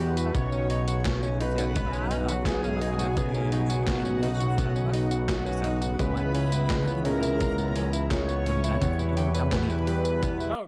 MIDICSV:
0, 0, Header, 1, 8, 480
1, 0, Start_track
1, 0, Key_signature, 5, "major"
1, 0, Tempo, 705882
1, 236, Time_signature, 4, 2, 24, 8
1, 7175, End_track
2, 0, Start_track
2, 0, Title_t, "String machine"
2, 0, Program_c, 0, 50
2, 0, Note_on_c, 0, 78, 88
2, 131, Note_off_c, 0, 78, 0
2, 235, Note_on_c, 0, 85, 106
2, 859, Note_off_c, 0, 85, 0
2, 955, Note_on_c, 0, 83, 99
2, 1580, Note_off_c, 0, 83, 0
2, 1675, Note_on_c, 0, 80, 101
2, 2539, Note_off_c, 0, 80, 0
2, 2636, Note_on_c, 0, 78, 104
2, 3500, Note_off_c, 0, 78, 0
2, 3596, Note_on_c, 0, 78, 88
2, 3973, Note_off_c, 0, 78, 0
2, 4075, Note_on_c, 0, 83, 106
2, 4700, Note_off_c, 0, 83, 0
2, 4794, Note_on_c, 0, 82, 99
2, 5419, Note_off_c, 0, 82, 0
2, 5514, Note_on_c, 0, 85, 91
2, 6379, Note_off_c, 0, 85, 0
2, 6472, Note_on_c, 0, 83, 107
2, 7175, Note_off_c, 0, 83, 0
2, 7175, End_track
3, 0, Start_track
3, 0, Title_t, "Supersaw synth"
3, 0, Program_c, 1, 81
3, 0, Note_on_c, 1, 66, 91
3, 132, Note_off_c, 1, 66, 0
3, 234, Note_on_c, 1, 73, 110
3, 859, Note_off_c, 1, 73, 0
3, 954, Note_on_c, 1, 71, 105
3, 1579, Note_off_c, 1, 71, 0
3, 1675, Note_on_c, 1, 68, 104
3, 2539, Note_off_c, 1, 68, 0
3, 2634, Note_on_c, 1, 66, 105
3, 3499, Note_off_c, 1, 66, 0
3, 3595, Note_on_c, 1, 66, 93
3, 3973, Note_off_c, 1, 66, 0
3, 4075, Note_on_c, 1, 71, 111
3, 4700, Note_off_c, 1, 71, 0
3, 4794, Note_on_c, 1, 70, 107
3, 5419, Note_off_c, 1, 70, 0
3, 5514, Note_on_c, 1, 73, 104
3, 6379, Note_off_c, 1, 73, 0
3, 6475, Note_on_c, 1, 71, 104
3, 7175, Note_off_c, 1, 71, 0
3, 7175, End_track
4, 0, Start_track
4, 0, Title_t, "Clean electric guitar"
4, 0, Program_c, 2, 27
4, 0, Note_on_c, 2, 67, 84
4, 103, Note_off_c, 2, 67, 0
4, 115, Note_on_c, 2, 71, 79
4, 223, Note_off_c, 2, 71, 0
4, 236, Note_on_c, 2, 59, 80
4, 344, Note_off_c, 2, 59, 0
4, 356, Note_on_c, 2, 61, 75
4, 470, Note_off_c, 2, 61, 0
4, 475, Note_on_c, 2, 63, 76
4, 583, Note_off_c, 2, 63, 0
4, 595, Note_on_c, 2, 66, 78
4, 703, Note_off_c, 2, 66, 0
4, 715, Note_on_c, 2, 59, 85
4, 823, Note_off_c, 2, 59, 0
4, 836, Note_on_c, 2, 61, 79
4, 950, Note_off_c, 2, 61, 0
4, 955, Note_on_c, 2, 63, 76
4, 1063, Note_off_c, 2, 63, 0
4, 1076, Note_on_c, 2, 66, 78
4, 1183, Note_off_c, 2, 66, 0
4, 1195, Note_on_c, 2, 59, 80
4, 1303, Note_off_c, 2, 59, 0
4, 1316, Note_on_c, 2, 61, 74
4, 1430, Note_off_c, 2, 61, 0
4, 1434, Note_on_c, 2, 63, 81
4, 1543, Note_off_c, 2, 63, 0
4, 1555, Note_on_c, 2, 66, 78
4, 1663, Note_off_c, 2, 66, 0
4, 1676, Note_on_c, 2, 59, 84
4, 1784, Note_off_c, 2, 59, 0
4, 1795, Note_on_c, 2, 61, 76
4, 1910, Note_off_c, 2, 61, 0
4, 1915, Note_on_c, 2, 63, 84
4, 2023, Note_off_c, 2, 63, 0
4, 2034, Note_on_c, 2, 66, 81
4, 2143, Note_off_c, 2, 66, 0
4, 2153, Note_on_c, 2, 59, 85
4, 2262, Note_off_c, 2, 59, 0
4, 2274, Note_on_c, 2, 61, 70
4, 2389, Note_off_c, 2, 61, 0
4, 2395, Note_on_c, 2, 63, 75
4, 2503, Note_off_c, 2, 63, 0
4, 2513, Note_on_c, 2, 66, 73
4, 2622, Note_off_c, 2, 66, 0
4, 2634, Note_on_c, 2, 59, 82
4, 2743, Note_off_c, 2, 59, 0
4, 2754, Note_on_c, 2, 61, 75
4, 2869, Note_off_c, 2, 61, 0
4, 2874, Note_on_c, 2, 63, 72
4, 2983, Note_off_c, 2, 63, 0
4, 2993, Note_on_c, 2, 66, 75
4, 3102, Note_off_c, 2, 66, 0
4, 3113, Note_on_c, 2, 59, 79
4, 3222, Note_off_c, 2, 59, 0
4, 3234, Note_on_c, 2, 61, 74
4, 3349, Note_off_c, 2, 61, 0
4, 3355, Note_on_c, 2, 63, 76
4, 3463, Note_off_c, 2, 63, 0
4, 3476, Note_on_c, 2, 66, 74
4, 3584, Note_off_c, 2, 66, 0
4, 3596, Note_on_c, 2, 59, 86
4, 3704, Note_off_c, 2, 59, 0
4, 3714, Note_on_c, 2, 61, 76
4, 3829, Note_off_c, 2, 61, 0
4, 3835, Note_on_c, 2, 63, 76
4, 3943, Note_off_c, 2, 63, 0
4, 3954, Note_on_c, 2, 66, 78
4, 4063, Note_off_c, 2, 66, 0
4, 4075, Note_on_c, 2, 56, 81
4, 4183, Note_off_c, 2, 56, 0
4, 4194, Note_on_c, 2, 59, 72
4, 4309, Note_off_c, 2, 59, 0
4, 4315, Note_on_c, 2, 61, 73
4, 4423, Note_off_c, 2, 61, 0
4, 4434, Note_on_c, 2, 64, 74
4, 4543, Note_off_c, 2, 64, 0
4, 4553, Note_on_c, 2, 56, 85
4, 4662, Note_off_c, 2, 56, 0
4, 4674, Note_on_c, 2, 59, 73
4, 4789, Note_off_c, 2, 59, 0
4, 4793, Note_on_c, 2, 61, 73
4, 4902, Note_off_c, 2, 61, 0
4, 4913, Note_on_c, 2, 64, 80
4, 5022, Note_off_c, 2, 64, 0
4, 5034, Note_on_c, 2, 56, 79
4, 5143, Note_off_c, 2, 56, 0
4, 5154, Note_on_c, 2, 59, 78
4, 5269, Note_off_c, 2, 59, 0
4, 5273, Note_on_c, 2, 61, 79
4, 5382, Note_off_c, 2, 61, 0
4, 5394, Note_on_c, 2, 64, 78
4, 5503, Note_off_c, 2, 64, 0
4, 5513, Note_on_c, 2, 56, 85
4, 5622, Note_off_c, 2, 56, 0
4, 5633, Note_on_c, 2, 59, 76
4, 5748, Note_off_c, 2, 59, 0
4, 5755, Note_on_c, 2, 61, 84
4, 5863, Note_off_c, 2, 61, 0
4, 5874, Note_on_c, 2, 64, 82
4, 5983, Note_off_c, 2, 64, 0
4, 5994, Note_on_c, 2, 59, 82
4, 6102, Note_off_c, 2, 59, 0
4, 6114, Note_on_c, 2, 64, 71
4, 6229, Note_off_c, 2, 64, 0
4, 6235, Note_on_c, 2, 67, 74
4, 6343, Note_off_c, 2, 67, 0
4, 6354, Note_on_c, 2, 71, 74
4, 6463, Note_off_c, 2, 71, 0
4, 6474, Note_on_c, 2, 59, 84
4, 6583, Note_off_c, 2, 59, 0
4, 6593, Note_on_c, 2, 64, 79
4, 6709, Note_off_c, 2, 64, 0
4, 6714, Note_on_c, 2, 67, 80
4, 6823, Note_off_c, 2, 67, 0
4, 6833, Note_on_c, 2, 71, 76
4, 6942, Note_off_c, 2, 71, 0
4, 6954, Note_on_c, 2, 59, 85
4, 7063, Note_off_c, 2, 59, 0
4, 7074, Note_on_c, 2, 64, 72
4, 7175, Note_off_c, 2, 64, 0
4, 7175, End_track
5, 0, Start_track
5, 0, Title_t, "Grand piano"
5, 0, Program_c, 3, 0
5, 0, Note_on_c, 3, 55, 75
5, 0, Note_on_c, 3, 59, 69
5, 0, Note_on_c, 3, 64, 69
5, 0, Note_on_c, 3, 71, 86
5, 207, Note_off_c, 3, 55, 0
5, 207, Note_off_c, 3, 59, 0
5, 207, Note_off_c, 3, 64, 0
5, 207, Note_off_c, 3, 71, 0
5, 236, Note_on_c, 3, 47, 80
5, 236, Note_on_c, 3, 59, 74
5, 236, Note_on_c, 3, 63, 74
5, 236, Note_on_c, 3, 66, 75
5, 236, Note_on_c, 3, 71, 91
5, 237, Note_on_c, 3, 61, 79
5, 927, Note_off_c, 3, 47, 0
5, 927, Note_off_c, 3, 59, 0
5, 927, Note_off_c, 3, 61, 0
5, 927, Note_off_c, 3, 63, 0
5, 927, Note_off_c, 3, 66, 0
5, 927, Note_off_c, 3, 71, 0
5, 955, Note_on_c, 3, 63, 71
5, 955, Note_on_c, 3, 66, 70
5, 956, Note_on_c, 3, 47, 76
5, 956, Note_on_c, 3, 59, 68
5, 956, Note_on_c, 3, 61, 73
5, 956, Note_on_c, 3, 71, 83
5, 2127, Note_off_c, 3, 47, 0
5, 2127, Note_off_c, 3, 59, 0
5, 2127, Note_off_c, 3, 61, 0
5, 2127, Note_off_c, 3, 63, 0
5, 2127, Note_off_c, 3, 66, 0
5, 2127, Note_off_c, 3, 71, 0
5, 2155, Note_on_c, 3, 61, 74
5, 2156, Note_on_c, 3, 47, 78
5, 2156, Note_on_c, 3, 59, 76
5, 2156, Note_on_c, 3, 63, 74
5, 2156, Note_on_c, 3, 66, 76
5, 2156, Note_on_c, 3, 71, 94
5, 2847, Note_off_c, 3, 47, 0
5, 2847, Note_off_c, 3, 59, 0
5, 2847, Note_off_c, 3, 61, 0
5, 2847, Note_off_c, 3, 63, 0
5, 2847, Note_off_c, 3, 66, 0
5, 2847, Note_off_c, 3, 71, 0
5, 2876, Note_on_c, 3, 63, 69
5, 2876, Note_on_c, 3, 71, 80
5, 2877, Note_on_c, 3, 47, 75
5, 2877, Note_on_c, 3, 59, 70
5, 2877, Note_on_c, 3, 61, 70
5, 2877, Note_on_c, 3, 66, 70
5, 4047, Note_off_c, 3, 47, 0
5, 4047, Note_off_c, 3, 59, 0
5, 4047, Note_off_c, 3, 61, 0
5, 4047, Note_off_c, 3, 63, 0
5, 4047, Note_off_c, 3, 66, 0
5, 4047, Note_off_c, 3, 71, 0
5, 4075, Note_on_c, 3, 49, 79
5, 4075, Note_on_c, 3, 56, 76
5, 4075, Note_on_c, 3, 61, 77
5, 4075, Note_on_c, 3, 64, 73
5, 4075, Note_on_c, 3, 68, 92
5, 4076, Note_on_c, 3, 59, 75
5, 4767, Note_off_c, 3, 49, 0
5, 4767, Note_off_c, 3, 56, 0
5, 4767, Note_off_c, 3, 59, 0
5, 4767, Note_off_c, 3, 61, 0
5, 4767, Note_off_c, 3, 64, 0
5, 4767, Note_off_c, 3, 68, 0
5, 4795, Note_on_c, 3, 49, 74
5, 4795, Note_on_c, 3, 56, 66
5, 4795, Note_on_c, 3, 61, 69
5, 4795, Note_on_c, 3, 64, 69
5, 4796, Note_on_c, 3, 59, 68
5, 4796, Note_on_c, 3, 68, 83
5, 5966, Note_off_c, 3, 64, 0
5, 5967, Note_off_c, 3, 49, 0
5, 5967, Note_off_c, 3, 56, 0
5, 5967, Note_off_c, 3, 59, 0
5, 5967, Note_off_c, 3, 61, 0
5, 5967, Note_off_c, 3, 68, 0
5, 5995, Note_on_c, 3, 55, 79
5, 5995, Note_on_c, 3, 59, 72
5, 5995, Note_on_c, 3, 64, 74
5, 5995, Note_on_c, 3, 67, 75
5, 5995, Note_on_c, 3, 71, 92
5, 6686, Note_off_c, 3, 59, 0
5, 6687, Note_off_c, 3, 55, 0
5, 6687, Note_off_c, 3, 64, 0
5, 6687, Note_off_c, 3, 67, 0
5, 6687, Note_off_c, 3, 71, 0
5, 6714, Note_on_c, 3, 55, 76
5, 6714, Note_on_c, 3, 59, 70
5, 6714, Note_on_c, 3, 64, 66
5, 6714, Note_on_c, 3, 71, 84
5, 7175, Note_off_c, 3, 55, 0
5, 7175, Note_off_c, 3, 59, 0
5, 7175, Note_off_c, 3, 64, 0
5, 7175, Note_off_c, 3, 71, 0
5, 7175, End_track
6, 0, Start_track
6, 0, Title_t, "Analog synth pad"
6, 0, Program_c, 4, 89
6, 0, Note_on_c, 4, 47, 87
6, 0, Note_on_c, 4, 52, 77
6, 0, Note_on_c, 4, 55, 80
6, 0, Note_on_c, 4, 64, 76
6, 0, Note_on_c, 4, 71, 94
6, 210, Note_off_c, 4, 52, 0
6, 216, Note_off_c, 4, 47, 0
6, 216, Note_off_c, 4, 55, 0
6, 216, Note_off_c, 4, 64, 0
6, 216, Note_off_c, 4, 71, 0
6, 235, Note_on_c, 4, 49, 82
6, 235, Note_on_c, 4, 63, 80
6, 235, Note_on_c, 4, 66, 97
6, 236, Note_on_c, 4, 54, 80
6, 236, Note_on_c, 4, 59, 79
6, 4048, Note_off_c, 4, 49, 0
6, 4048, Note_off_c, 4, 63, 0
6, 4048, Note_off_c, 4, 66, 0
6, 4049, Note_off_c, 4, 54, 0
6, 4076, Note_on_c, 4, 49, 82
6, 4076, Note_on_c, 4, 56, 80
6, 4077, Note_on_c, 4, 52, 83
6, 4077, Note_on_c, 4, 64, 98
6, 5969, Note_off_c, 4, 59, 0
6, 5977, Note_off_c, 4, 49, 0
6, 5977, Note_off_c, 4, 52, 0
6, 5977, Note_off_c, 4, 56, 0
6, 5977, Note_off_c, 4, 64, 0
6, 5995, Note_on_c, 4, 55, 78
6, 5995, Note_on_c, 4, 71, 95
6, 5996, Note_on_c, 4, 47, 88
6, 5996, Note_on_c, 4, 52, 78
6, 5996, Note_on_c, 4, 64, 78
6, 7175, Note_off_c, 4, 47, 0
6, 7175, Note_off_c, 4, 52, 0
6, 7175, Note_off_c, 4, 55, 0
6, 7175, Note_off_c, 4, 64, 0
6, 7175, Note_off_c, 4, 71, 0
6, 7175, End_track
7, 0, Start_track
7, 0, Title_t, "Analog synth bass"
7, 0, Program_c, 5, 38
7, 0, Note_on_c, 5, 40, 94
7, 213, Note_off_c, 5, 40, 0
7, 235, Note_on_c, 5, 35, 92
7, 4052, Note_off_c, 5, 35, 0
7, 4076, Note_on_c, 5, 37, 96
7, 5972, Note_off_c, 5, 37, 0
7, 5994, Note_on_c, 5, 40, 94
7, 7175, Note_off_c, 5, 40, 0
7, 7175, End_track
8, 0, Start_track
8, 0, Title_t, "Drums"
8, 116, Note_on_c, 9, 42, 71
8, 116, Note_on_c, 9, 54, 59
8, 184, Note_off_c, 9, 42, 0
8, 184, Note_off_c, 9, 54, 0
8, 235, Note_on_c, 9, 36, 120
8, 236, Note_on_c, 9, 42, 90
8, 236, Note_on_c, 9, 54, 49
8, 303, Note_off_c, 9, 36, 0
8, 304, Note_off_c, 9, 42, 0
8, 304, Note_off_c, 9, 54, 0
8, 356, Note_on_c, 9, 54, 29
8, 424, Note_off_c, 9, 54, 0
8, 475, Note_on_c, 9, 46, 75
8, 543, Note_off_c, 9, 46, 0
8, 596, Note_on_c, 9, 42, 71
8, 596, Note_on_c, 9, 54, 60
8, 664, Note_off_c, 9, 42, 0
8, 664, Note_off_c, 9, 54, 0
8, 716, Note_on_c, 9, 38, 123
8, 716, Note_on_c, 9, 39, 94
8, 716, Note_on_c, 9, 42, 96
8, 716, Note_on_c, 9, 54, 47
8, 719, Note_on_c, 9, 36, 113
8, 784, Note_off_c, 9, 38, 0
8, 784, Note_off_c, 9, 39, 0
8, 784, Note_off_c, 9, 42, 0
8, 784, Note_off_c, 9, 54, 0
8, 787, Note_off_c, 9, 36, 0
8, 835, Note_on_c, 9, 54, 30
8, 903, Note_off_c, 9, 54, 0
8, 955, Note_on_c, 9, 46, 76
8, 1023, Note_off_c, 9, 46, 0
8, 1075, Note_on_c, 9, 42, 68
8, 1075, Note_on_c, 9, 54, 57
8, 1143, Note_off_c, 9, 42, 0
8, 1143, Note_off_c, 9, 54, 0
8, 1194, Note_on_c, 9, 42, 99
8, 1194, Note_on_c, 9, 54, 50
8, 1197, Note_on_c, 9, 36, 118
8, 1262, Note_off_c, 9, 42, 0
8, 1262, Note_off_c, 9, 54, 0
8, 1265, Note_off_c, 9, 36, 0
8, 1314, Note_on_c, 9, 54, 30
8, 1382, Note_off_c, 9, 54, 0
8, 1434, Note_on_c, 9, 46, 77
8, 1502, Note_off_c, 9, 46, 0
8, 1554, Note_on_c, 9, 42, 68
8, 1554, Note_on_c, 9, 54, 57
8, 1622, Note_off_c, 9, 42, 0
8, 1622, Note_off_c, 9, 54, 0
8, 1667, Note_on_c, 9, 36, 124
8, 1674, Note_on_c, 9, 38, 121
8, 1674, Note_on_c, 9, 39, 90
8, 1674, Note_on_c, 9, 42, 93
8, 1674, Note_on_c, 9, 54, 48
8, 1735, Note_off_c, 9, 36, 0
8, 1742, Note_off_c, 9, 38, 0
8, 1742, Note_off_c, 9, 39, 0
8, 1742, Note_off_c, 9, 42, 0
8, 1742, Note_off_c, 9, 54, 0
8, 1795, Note_on_c, 9, 54, 30
8, 1863, Note_off_c, 9, 54, 0
8, 1914, Note_on_c, 9, 46, 76
8, 1982, Note_off_c, 9, 46, 0
8, 2034, Note_on_c, 9, 42, 69
8, 2034, Note_on_c, 9, 54, 59
8, 2102, Note_off_c, 9, 42, 0
8, 2102, Note_off_c, 9, 54, 0
8, 2154, Note_on_c, 9, 42, 89
8, 2154, Note_on_c, 9, 54, 52
8, 2155, Note_on_c, 9, 36, 117
8, 2222, Note_off_c, 9, 42, 0
8, 2222, Note_off_c, 9, 54, 0
8, 2223, Note_off_c, 9, 36, 0
8, 2274, Note_on_c, 9, 54, 31
8, 2342, Note_off_c, 9, 54, 0
8, 2394, Note_on_c, 9, 46, 73
8, 2462, Note_off_c, 9, 46, 0
8, 2515, Note_on_c, 9, 42, 69
8, 2515, Note_on_c, 9, 54, 62
8, 2583, Note_off_c, 9, 42, 0
8, 2583, Note_off_c, 9, 54, 0
8, 2633, Note_on_c, 9, 36, 123
8, 2634, Note_on_c, 9, 38, 122
8, 2634, Note_on_c, 9, 39, 89
8, 2634, Note_on_c, 9, 42, 93
8, 2634, Note_on_c, 9, 54, 50
8, 2701, Note_off_c, 9, 36, 0
8, 2702, Note_off_c, 9, 38, 0
8, 2702, Note_off_c, 9, 39, 0
8, 2702, Note_off_c, 9, 42, 0
8, 2702, Note_off_c, 9, 54, 0
8, 2754, Note_on_c, 9, 54, 30
8, 2822, Note_off_c, 9, 54, 0
8, 2875, Note_on_c, 9, 46, 80
8, 2943, Note_off_c, 9, 46, 0
8, 2995, Note_on_c, 9, 42, 65
8, 2995, Note_on_c, 9, 54, 62
8, 3063, Note_off_c, 9, 42, 0
8, 3063, Note_off_c, 9, 54, 0
8, 3114, Note_on_c, 9, 36, 127
8, 3115, Note_on_c, 9, 42, 95
8, 3115, Note_on_c, 9, 54, 53
8, 3182, Note_off_c, 9, 36, 0
8, 3183, Note_off_c, 9, 42, 0
8, 3183, Note_off_c, 9, 54, 0
8, 3236, Note_on_c, 9, 54, 30
8, 3304, Note_off_c, 9, 54, 0
8, 3356, Note_on_c, 9, 46, 79
8, 3424, Note_off_c, 9, 46, 0
8, 3475, Note_on_c, 9, 42, 64
8, 3475, Note_on_c, 9, 54, 61
8, 3543, Note_off_c, 9, 42, 0
8, 3543, Note_off_c, 9, 54, 0
8, 3594, Note_on_c, 9, 36, 117
8, 3596, Note_on_c, 9, 38, 118
8, 3596, Note_on_c, 9, 39, 89
8, 3596, Note_on_c, 9, 42, 92
8, 3596, Note_on_c, 9, 54, 50
8, 3662, Note_off_c, 9, 36, 0
8, 3664, Note_off_c, 9, 38, 0
8, 3664, Note_off_c, 9, 39, 0
8, 3664, Note_off_c, 9, 42, 0
8, 3664, Note_off_c, 9, 54, 0
8, 3715, Note_on_c, 9, 54, 30
8, 3783, Note_off_c, 9, 54, 0
8, 3835, Note_on_c, 9, 46, 76
8, 3903, Note_off_c, 9, 46, 0
8, 3956, Note_on_c, 9, 42, 66
8, 3956, Note_on_c, 9, 54, 60
8, 4024, Note_off_c, 9, 42, 0
8, 4024, Note_off_c, 9, 54, 0
8, 4075, Note_on_c, 9, 42, 86
8, 4075, Note_on_c, 9, 54, 52
8, 4076, Note_on_c, 9, 36, 125
8, 4143, Note_off_c, 9, 42, 0
8, 4143, Note_off_c, 9, 54, 0
8, 4144, Note_off_c, 9, 36, 0
8, 4196, Note_on_c, 9, 54, 31
8, 4264, Note_off_c, 9, 54, 0
8, 4315, Note_on_c, 9, 46, 78
8, 4383, Note_off_c, 9, 46, 0
8, 4435, Note_on_c, 9, 42, 69
8, 4435, Note_on_c, 9, 54, 63
8, 4503, Note_off_c, 9, 42, 0
8, 4503, Note_off_c, 9, 54, 0
8, 4555, Note_on_c, 9, 38, 120
8, 4555, Note_on_c, 9, 39, 92
8, 4555, Note_on_c, 9, 42, 88
8, 4555, Note_on_c, 9, 54, 52
8, 4558, Note_on_c, 9, 36, 127
8, 4623, Note_off_c, 9, 38, 0
8, 4623, Note_off_c, 9, 39, 0
8, 4623, Note_off_c, 9, 42, 0
8, 4623, Note_off_c, 9, 54, 0
8, 4626, Note_off_c, 9, 36, 0
8, 4675, Note_on_c, 9, 54, 31
8, 4743, Note_off_c, 9, 54, 0
8, 4794, Note_on_c, 9, 46, 80
8, 4862, Note_off_c, 9, 46, 0
8, 4914, Note_on_c, 9, 42, 67
8, 4914, Note_on_c, 9, 54, 64
8, 4982, Note_off_c, 9, 42, 0
8, 4982, Note_off_c, 9, 54, 0
8, 5035, Note_on_c, 9, 42, 93
8, 5035, Note_on_c, 9, 54, 54
8, 5038, Note_on_c, 9, 36, 122
8, 5103, Note_off_c, 9, 42, 0
8, 5103, Note_off_c, 9, 54, 0
8, 5106, Note_off_c, 9, 36, 0
8, 5155, Note_on_c, 9, 54, 32
8, 5223, Note_off_c, 9, 54, 0
8, 5274, Note_on_c, 9, 46, 82
8, 5342, Note_off_c, 9, 46, 0
8, 5394, Note_on_c, 9, 42, 66
8, 5394, Note_on_c, 9, 54, 63
8, 5462, Note_off_c, 9, 42, 0
8, 5462, Note_off_c, 9, 54, 0
8, 5514, Note_on_c, 9, 36, 109
8, 5514, Note_on_c, 9, 38, 110
8, 5514, Note_on_c, 9, 39, 88
8, 5514, Note_on_c, 9, 42, 90
8, 5514, Note_on_c, 9, 54, 53
8, 5582, Note_off_c, 9, 36, 0
8, 5582, Note_off_c, 9, 38, 0
8, 5582, Note_off_c, 9, 39, 0
8, 5582, Note_off_c, 9, 42, 0
8, 5582, Note_off_c, 9, 54, 0
8, 5635, Note_on_c, 9, 54, 32
8, 5703, Note_off_c, 9, 54, 0
8, 5755, Note_on_c, 9, 46, 77
8, 5823, Note_off_c, 9, 46, 0
8, 5874, Note_on_c, 9, 42, 64
8, 5874, Note_on_c, 9, 54, 66
8, 5942, Note_off_c, 9, 42, 0
8, 5942, Note_off_c, 9, 54, 0
8, 5994, Note_on_c, 9, 36, 105
8, 5995, Note_on_c, 9, 42, 85
8, 5995, Note_on_c, 9, 54, 52
8, 6062, Note_off_c, 9, 36, 0
8, 6063, Note_off_c, 9, 42, 0
8, 6063, Note_off_c, 9, 54, 0
8, 6115, Note_on_c, 9, 54, 31
8, 6183, Note_off_c, 9, 54, 0
8, 6235, Note_on_c, 9, 46, 78
8, 6303, Note_off_c, 9, 46, 0
8, 6355, Note_on_c, 9, 42, 67
8, 6355, Note_on_c, 9, 54, 67
8, 6423, Note_off_c, 9, 42, 0
8, 6423, Note_off_c, 9, 54, 0
8, 6473, Note_on_c, 9, 36, 121
8, 6475, Note_on_c, 9, 38, 116
8, 6475, Note_on_c, 9, 39, 96
8, 6475, Note_on_c, 9, 42, 87
8, 6475, Note_on_c, 9, 54, 54
8, 6541, Note_off_c, 9, 36, 0
8, 6543, Note_off_c, 9, 38, 0
8, 6543, Note_off_c, 9, 39, 0
8, 6543, Note_off_c, 9, 42, 0
8, 6543, Note_off_c, 9, 54, 0
8, 6594, Note_on_c, 9, 54, 31
8, 6662, Note_off_c, 9, 54, 0
8, 6713, Note_on_c, 9, 46, 81
8, 6781, Note_off_c, 9, 46, 0
8, 6834, Note_on_c, 9, 42, 64
8, 6834, Note_on_c, 9, 54, 64
8, 6902, Note_off_c, 9, 42, 0
8, 6902, Note_off_c, 9, 54, 0
8, 6954, Note_on_c, 9, 36, 101
8, 6954, Note_on_c, 9, 42, 92
8, 6954, Note_on_c, 9, 54, 56
8, 7022, Note_off_c, 9, 36, 0
8, 7022, Note_off_c, 9, 42, 0
8, 7022, Note_off_c, 9, 54, 0
8, 7074, Note_on_c, 9, 54, 32
8, 7142, Note_off_c, 9, 54, 0
8, 7175, End_track
0, 0, End_of_file